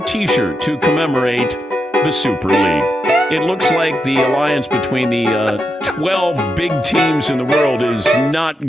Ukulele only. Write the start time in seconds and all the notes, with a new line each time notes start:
0.03 E4 F#4 C#5
0.28 D4 F#4 G#4 B4
0.59 D4 F#4 B4
0.82 D4 F#4 G#4 B4
1.14 D4 F#4 B4
1.38 D4 F#4 G#4 B4
1.70 D4 F#4 B4
1.94 D4 F#4 G#4 B4
2.24 D4 F#4 B4
2.49 D4 F#4 A4 B4
2.80 D4 F#4 B4
3.04 D4 F#4 A4 B4
3.37 D4 F#4 B4
3.59 D4 F#4 A4 B4
3.91 D4 F#4 B4
4.15 D4 F#4 A4 B4
4.47 D4 F#4 B4
4.71 C#4 F#4 G#4 C#5
5.03 C#4 F#4 C#5
5.25 C#4 F#4 G#4 C#5
5.59 C#4 F#4 C#5
5.81 C#4 F4 G#4 C#5
6.14 C#4 F4 C#5
6.38 C#4 F4 G#4 C#5
6.70 C#4 F4 C#5
6.94 E4 F#4 A4 C#5
7.25 E4 F#4 C#5
7.48 E4 F#4 A4 C#5
7.80 E4 F#4 C#5
8.05 E4 F#4 A4 C#5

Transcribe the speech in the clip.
t shirt to commemorate the Super League. It looks like the alliance between the uh, 12 big teams in the world is not